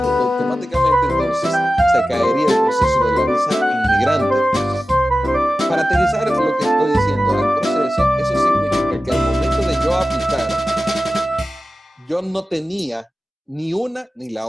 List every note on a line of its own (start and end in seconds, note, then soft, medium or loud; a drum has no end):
0.00 0.14 D2 medium
0.00 0.22 D3 medium
0.00 0.23 G3 medium
0.00 0.54 B3 medium
0.00 ride soft
0.04 0.23 A3 medium
0.04 0.23 B3 medium
0.39 0.58 D3 medium
0.39 0.58 G3 medium
0.39 0.58 A3 medium
0.39 0.59 B3 medium
0.74 1.19 C2 medium
0.74 0.94 C5 medium
0.74 kick medium
0.74 closed hi-hat medium
0.92 1.09 B4 medium
1.08 1.27 E3 medium
1.08 1.28 G3 medium
1.08 1.28 C4 medium
1.08 1.28 E4 medium
1.08 1.19 C5 medium
1.08 closed hi-hat soft
1.20 1.45 D5 loud
1.42 1.62 E3 medium
1.42 1.62 G3 medium
1.42 1.63 C4 medium
1.42 1.63 E4 medium
1.42 1.54 E5 medium
1.42 snare medium
1.42 closed hi-hat medium
1.54 1.80 G5 loud
1.78 2.23 F2 medium
1.78 1.98 F5 loud
1.78 kick medium
1.78 closed hi-hat medium
1.98 2.05 E5 loud
2.12 2.31 G3 medium
2.12 2.32 A3 medium
2.12 2.32 C4 medium
2.12 2.32 F4 medium
2.12 2.23 D5 loud
2.12 closed hi-hat medium
2.24 2.49 C5 medium
2.46 2.65 G3 medium
2.46 2.66 A3 medium
2.46 2.66 C4 medium
2.46 2.66 F4 medium
2.46 2.67 A4 medium
2.46 snare medium
2.46 closed hi-hat medium
2.68 2.83 B4 medium
2.81 3.26 D2 medium
2.81 3.02 C5 loud
2.81 kick loud
2.81 closed hi-hat medium
3.01 3.17 B4 loud
3.14 3.33 A3 medium
3.14 3.34 C4 medium
3.14 3.34 D4 medium
3.14 3.34 F#4 medium
3.14 3.26 C5 loud
3.14 closed hi-hat medium
3.27 3.52 D5 medium
3.49 3.68 A3 medium
3.49 3.68 C4 medium
3.49 3.68 D4 medium
3.49 3.69 F#4 medium
3.49 snare medium
3.49 closed hi-hat medium
3.53 3.61 E5 medium
3.62 3.86 F#5 medium
3.84 4.29 G1 medium
3.84 kick medium
3.84 closed hi-hat soft
3.89 4.05 G5 loud
4.07 4.21 E5 medium
4.18 4.37 G3 medium
4.18 4.37 C4 medium
4.18 4.38 D4 medium
4.18 4.38 G4 medium
4.18 4.30 D5 medium
4.18 closed hi-hat soft
4.31 4.56 C5 medium
4.52 4.76 G1 medium
4.52 4.72 G3 medium
4.52 4.73 B3 medium
4.52 4.73 D4 medium
4.52 4.73 F4 medium
4.52 4.72 D5 medium
4.52 snare medium
4.52 closed hi-hat medium
4.73 4.81 D5 medium
4.89 5.34 C2 medium
4.89 5.09 C5 medium
4.89 kick medium
4.89 closed hi-hat medium
5.11 5.26 B4 medium
5.23 5.42 G3 medium
5.23 5.42 C4 medium
5.23 5.43 D4 medium
5.23 5.43 E4 medium
5.23 closed hi-hat soft
5.28 5.35 C5 medium
5.34 5.60 D5 loud
5.59 5.77 G3 medium
5.59 5.77 C4 medium
5.59 5.78 D4 medium
5.59 5.78 E4 medium
5.59 5.69 E5 medium
5.59 snare medium
5.59 closed hi-hat medium
5.71 5.95 G5 medium
5.93 6.37 D2 medium
5.93 6.11 F5 loud
5.93 kick medium
5.93 closed hi-hat medium
6.13 6.28 E5 medium
6.27 6.45 A3 medium
6.27 6.45 C4 medium
6.27 6.46 D4 medium
6.27 6.46 F4 medium
6.27 6.38 D5 medium
6.27 closed hi-hat medium
6.38 6.62 C5 medium
6.61 6.79 A3 medium
6.61 6.79 C4 medium
6.61 6.80 D4 medium
6.61 6.80 F4 medium
6.61 6.97 A4 medium
6.61 snare medium
6.61 closed hi-hat medium
6.95 7.39 G1 loud
6.95 7.15 B4 loud
6.95 kick medium
6.95 closed hi-hat medium
7.16 7.31 B4 medium
7.28 7.47 G3 medium
7.28 7.47 B3 medium
7.28 7.48 D4 medium
7.28 7.48 F4 medium
7.28 closed hi-hat soft
7.33 7.40 C5 medium
7.41 7.63 D5 medium
7.62 7.81 G3 medium
7.62 7.82 B3 medium
7.62 7.82 D4 medium
7.62 7.83 F4 medium
7.62 8.01 E5 medium
7.62 snare medium
7.62 closed hi-hat medium
7.98 8.35 C2 medium
7.98 8.90 D5 loud
7.98 kick medium
7.98 closed hi-hat soft
8.34 8.54 G3 medium
8.34 8.55 C4 medium
8.34 8.55 D4 medium
8.34 8.55 E4 medium
8.34 closed hi-hat medium
8.55 8.71 G1 medium
8.71 8.91 A1 medium
8.71 8.93 G3 medium
8.71 8.93 C4 medium
8.71 8.94 D4 medium
8.71 8.94 E4 medium
8.71 snare medium
8.71 closed hi-hat medium
8.93 9.10 B1 medium
9.07 11.40 G3 medium
9.07 11.41 C4 medium
9.07 11.41 E5 medium
9.11 11.42 C2 medium
9.11 11.42 D4 medium
9.11 11.43 E4 medium
9.11 kick medium
9.11 crash medium
9.33 snare soft
9.42 snare soft
9.51 snare soft
9.61 snare soft
9.71 snare soft
9.80 snare soft
9.90 snare soft
10.00 snare soft
10.10 snare medium
10.19 snare soft
10.29 snare medium
10.38 snare medium
10.49 snare medium
10.58 snare medium
10.67 snare medium
10.77 snare medium
10.87 snare medium
10.95 snare medium
11.05 snare medium
11.15 snare medium
11.38 kick medium
11.38 crash medium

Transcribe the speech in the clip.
porque automáticamente entonces se caería el proceso de la visa inmigrante. Para aterrizar lo que estoy diciendo al proceso, eso significa que al momento de yo aplicar, yo no tenía ni una ni la